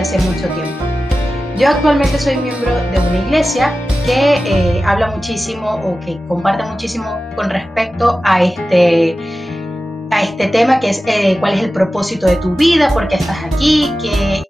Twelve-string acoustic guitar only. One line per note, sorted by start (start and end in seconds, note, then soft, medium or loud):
0.00 0.17 F3 medium
0.00 0.17 A#3 medium
0.00 0.18 D#4 medium
0.00 0.18 G4 medium
0.17 0.33 D#3 medium
0.17 0.33 F3 medium
0.17 0.34 A#3 medium
0.17 0.33 D#4 medium
0.17 0.31 G4 medium
0.32 0.65 A#3 soft
0.32 0.64 D#4 medium
0.32 0.61 G4 medium
0.63 0.78 A#3 soft
0.63 0.80 D#4 soft
0.63 0.79 G4 medium
0.78 1.10 F3 medium
0.78 1.11 A#3 medium
0.78 1.11 D#4 medium
0.78 1.11 G4 medium
1.10 1.26 A#2 medium
1.10 1.26 D3 medium
1.10 1.26 F3 medium
1.10 1.26 C4 medium
1.10 1.25 D4 loud
1.10 1.24 A#4 medium
1.25 1.58 F3 soft
1.25 1.57 C4 soft
1.25 1.56 D4 soft
1.25 1.54 A#4 medium
1.56 1.70 F3 soft
1.56 1.72 C4 medium
1.56 1.73 D4 soft
1.56 1.72 A#4 medium
1.72 2.03 F3 medium
1.72 2.03 C4 medium
1.72 2.04 D4 medium
1.72 2.04 A#4 medium
2.03 2.19 A#2 medium
2.03 2.19 D3 medium
2.03 2.19 F3 medium
2.03 2.19 C4 medium
2.03 2.18 D4 medium
2.03 2.17 A#4 medium
2.18 2.51 F3 soft
2.18 2.50 C4 soft
2.18 2.49 D4 medium
2.18 2.47 A#4 medium
2.49 2.63 F3 soft
2.49 2.64 C4 soft
2.49 2.65 D4 medium
2.49 2.65 A#4 medium
2.64 2.95 F3 medium
2.64 2.95 C4 medium
2.64 2.95 D4 medium
2.64 2.96 A#4 medium
2.95 3.11 A#2 medium
2.95 3.11 D3 medium
2.95 3.12 F3 medium
2.95 3.12 C4 medium
2.95 3.10 D4 medium
2.95 3.09 A#4 medium
3.10 3.43 F3 soft
3.10 3.42 C4 soft
3.10 3.41 D4 soft
3.10 3.40 A#4 medium
3.41 3.56 F3 soft
3.41 3.57 C4 soft
3.41 3.58 D4 medium
3.41 3.58 A#4 medium
3.57 3.88 F3 medium
3.57 3.88 C4 medium
3.57 3.89 D4 medium
3.57 3.89 A#4 medium
3.88 4.04 A#2 medium
3.88 4.05 D3 medium
3.88 4.05 F3 medium
3.88 4.04 C4 medium
3.88 4.03 D4 medium
3.88 4.02 A#4 medium
4.03 4.37 F3 soft
4.03 4.36 C4 soft
4.03 4.35 D4 soft
4.03 4.34 A#4 medium
4.35 4.50 F3 soft
4.35 4.51 C4 soft
4.35 4.51 D4 medium
4.35 4.51 A#4 soft
4.51 4.82 F3 medium
4.51 4.83 C4 medium
4.51 4.83 D4 medium
4.51 4.84 A#4 medium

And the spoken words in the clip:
hace mucho tiempo. Yo actualmente soy miembro de una iglesia que eh, habla muchísimo o que comparte muchísimo con respecto a este, a este tema que es cuál es el propósito de tu vida, por qué estás aquí, qué,